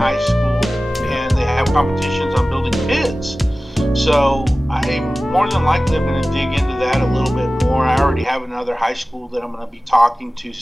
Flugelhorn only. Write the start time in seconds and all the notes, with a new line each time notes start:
Already playing: D5
0.65 C5
1.35 G#4
1.70 A#4
2.74 C5
2.84 A#4
2.93 A4
3.01 A#4
4.87 F#4
5.21 A4
5.55 B4
5.90 C5
6.25 E4
6.60 F#4
7.30 A4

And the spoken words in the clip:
high school, Yeah. and they have competitions on building pits. So I'm more than likely I'm going to dig into that a little bit more. I already have another high school that I'm going to be talking to nice.